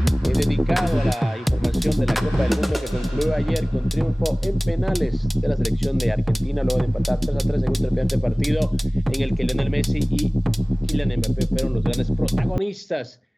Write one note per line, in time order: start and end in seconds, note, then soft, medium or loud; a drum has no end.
0.07 1.11 D1 loud
0.07 kick loud
0.07 closed hi-hat medium
0.25 kick medium
0.25 closed hi-hat soft
0.35 open hi-hat soft
0.42 closed hi-hat medium
0.69 mid tom medium
0.77 clap loud
0.77 closed hi-hat medium
0.87 open hi-hat soft
1.12 closed hi-hat medium
1.22 mid tom medium
1.47 2.36 D1 loud
1.47 kick loud
1.47 closed hi-hat medium
1.64 kick medium
1.64 closed hi-hat soft
1.74 open hi-hat soft
1.82 closed hi-hat medium
1.92 open hi-hat soft
2.09 clap soft
2.09 mid tom medium
2.17 clap loud
2.17 closed hi-hat medium
2.34 2.68 C2 medium
2.34 mid tom medium
2.52 snare medium
2.52 closed hi-hat medium
2.63 snare medium
2.69 kick medium
2.75 snare loud
2.87 8.43 D1 medium
2.87 closed hi-hat medium
3.04 closed hi-hat soft
3.21 closed hi-hat medium
3.48 mid tom soft
3.56 closed hi-hat medium
3.91 closed hi-hat medium
4.01 mid tom medium
4.26 closed hi-hat medium
4.43 closed hi-hat soft
4.61 closed hi-hat medium
4.88 mid tom soft
4.95 closed hi-hat medium
5.30 closed hi-hat medium
5.65 closed hi-hat medium
5.83 closed hi-hat soft
6.00 closed hi-hat medium
6.27 mid tom soft
6.35 closed hi-hat medium
6.70 closed hi-hat medium
6.80 mid tom medium
7.05 closed hi-hat medium
7.22 closed hi-hat soft
7.40 closed hi-hat medium
7.67 mid tom soft
7.75 closed hi-hat medium
8.10 closed hi-hat medium
8.44 12.58 D1 medium
8.44 closed hi-hat medium
8.62 closed hi-hat soft
8.79 closed hi-hat medium
9.06 mid tom soft
9.14 closed hi-hat medium
9.49 closed hi-hat medium
9.59 mid tom medium
9.84 closed hi-hat medium
10.01 closed hi-hat soft
10.19 closed hi-hat medium
10.46 mid tom soft
10.54 closed hi-hat medium
10.89 closed hi-hat medium
11.24 closed hi-hat medium
11.41 closed hi-hat soft
11.59 closed hi-hat medium
11.86 mid tom medium
11.93 closed hi-hat medium
12.28 closed hi-hat medium
12.38 mid tom medium